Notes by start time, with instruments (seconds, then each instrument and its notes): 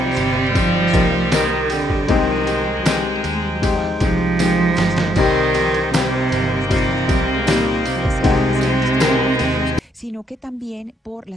Already playing: fingered electric bass C2, upright piano C3 G3 C4 D#4 F4 G4, cello C3, nylon-string guitar D#3 C4 D#4 G4, french horn section G3, tonewheel organ G4 C5 D#5 G5
0.17 fingered electric bass G1, ride, tambourine
0.54 cello F3, upright piano G3 C4 D#4 G4, kick, ride, tambourine
0.93 fingered electric bass C2, upright piano G3 C4 D#4 A#4, nylon-string guitar C4 D#4 G4, kick, ride, tambourine
1.32 nylon-string guitar D#3 C4 D#4 G4, cello D#3, upright piano G3 C4 A#4 D#5, snare, ride, tambourine
1.70 cello D3, nylon-string guitar C4 G4, ride, tambourine
1.90 kick
2.08 fingered electric bass C2, nylon-string guitar C3 D#3 G#3 D#4 G4, upright piano C3 G#3 C4 D#4 G4, cello D#3, tonewheel organ G#3 D#4, french horn section G#3, kick, ride
2.47 nylon-string guitar G#3 D#4 G4, ride, tambourine
2.86 nylon-string guitar D#3 G#3 D#4 G4, upright piano G#3 C4 D#4 G4, snare, ride, tambourine
3.24 fingered electric bass D#2, ride, tambourine
3.62 upright piano G#3 C4 D#4 G4, kick, ride, tambourine
4.00 fingered electric bass C2, cello F3, upright piano G#3 C4 D#4 G4, nylon-string guitar G#3 D#4 G4, kick, ride, tambourine
4.39 nylon-string guitar D#3 G#3 D#4 G4, upright piano G#3 C4 D#4 G4, snare, ride, tambourine
4.77 fingered electric bass G1, nylon-string guitar G#3 D#4 G4, snare, ride, tambourine
4.96 snare, ride
5.16 fingered electric bass C2, nylon-string guitar C3 D#3 C4 D#4 G4, upright piano C3 G3 C4 D#4 G4, cello D#3, french horn section C4, tonewheel organ G4 D#5 G5, kick, crash, tambourine
5.54 nylon-string guitar C4 D#4 G4, ride, tambourine
5.74 ride
5.92 cello C3, nylon-string guitar D#3 C4 D#4 G4, upright piano G3 C4 D#4 G4, french horn section A#3, snare, ride, tambourine
6.32 fingered electric bass G1, ride, tambourine
6.69 cello C3, upright piano G3 C4 D#4 F4, kick, ride, tambourine
7.08 fingered electric bass C2, upright piano G3 C4 D#4 G4, nylon-string guitar C4 D#4 G4, kick, ride, tambourine
7.46 cello A#2, nylon-string guitar D#3 C4 D#4 G4, upright piano G3 C4 D#4 G4, snare, ride, tambourine
7.85 cello C3, nylon-string guitar C4 D#4 G4, ride, tambourine
8.05 kick
8.23 fingered electric bass C2, upright piano C3 G#3 C4 D#4 F#4, nylon-string guitar C3 D#3 G#3 D#4 G4, french horn section G#3, tonewheel organ G#3 C5, kick, ride
8.31 upright piano G4
8.61 nylon-string guitar G#3 D#4 G4, ride, tambourine
8.82 ride
9.00 nylon-string guitar D#3 G#3 D#4 G4, upright piano G#3 C4 D#4 A#4, snare, ride, tambourine
9.39 fingered electric bass D#2, ride, tambourine